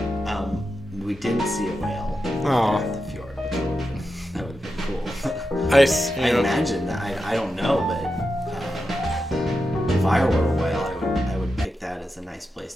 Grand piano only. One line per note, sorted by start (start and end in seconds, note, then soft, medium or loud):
0.00 0.51 D#3 medium
0.00 0.50 G#3 medium
0.00 0.51 C#4 medium
0.00 0.51 F4 medium
1.24 1.79 D#3 medium
1.24 1.79 G#3 medium
1.24 1.79 C#4 soft
1.24 1.79 F#4 medium
1.40 1.79 A#5 medium
1.83 2.48 G#5 medium
2.25 2.49 C3 medium
2.25 2.49 F3 soft
2.25 2.49 A#3 soft
2.25 2.49 D#4 medium
2.67 2.92 A#2 medium
2.67 2.92 D#3 medium
2.67 2.92 G#3 medium
2.67 2.92 C#4 medium
2.67 3.33 D#5 medium
3.37 3.77 D#5 medium
3.53 3.77 C3 medium
3.53 3.77 F3 medium
3.53 3.77 A#3 medium
3.53 3.77 D#4 medium
5.23 5.88 D#5 medium
5.51 6.04 F3 medium
5.51 6.04 A#3 medium
5.51 6.04 D#4 medium
5.51 6.05 G4 medium
5.90 6.30 D#5 medium
6.35 6.89 F3 medium
6.35 6.89 A#3 medium
6.35 6.89 D#4 medium
6.35 6.89 G4 medium
7.61 7.75 F3 medium
7.61 7.75 A3 medium
7.61 7.75 C4 medium
7.61 7.75 D#4 medium
7.78 8.04 A5 medium
8.05 8.19 F#5 medium
8.20 8.46 F5 medium
8.46 8.61 G#4 medium
8.64 8.89 C5 medium
8.90 9.04 F5 medium
8.99 9.02 F#5 medium
9.03 9.20 G5 medium
9.31 9.86 C3 medium
9.31 9.85 F3 medium
9.31 9.86 A#3 medium
9.31 9.86 D#4 medium
9.75 9.89 F#4 medium
9.88 10.13 C3 medium
9.88 10.13 F3 medium
9.88 10.13 A#3 medium
9.88 10.14 D#4 medium
9.88 10.16 G#4 medium
10.17 10.31 B4 medium
10.32 10.56 C3 medium
10.32 10.56 F3 medium
10.32 10.56 A#3 medium
10.32 10.56 D#4 medium
10.32 10.58 C5 medium
10.60 10.74 B4 medium
10.76 10.91 A#4 medium
11.01 11.15 D#3 medium
11.01 11.15 G#3 medium
11.01 11.15 C#4 medium
11.01 11.15 F4 medium
11.60 11.65 F5 medium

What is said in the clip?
Um, we didn't see a whale there at the fjord, but that would have been that would have been cool. I, I know, imagine that I, I don't know, but uh, if I were a whale, I would I would pick that as a nice place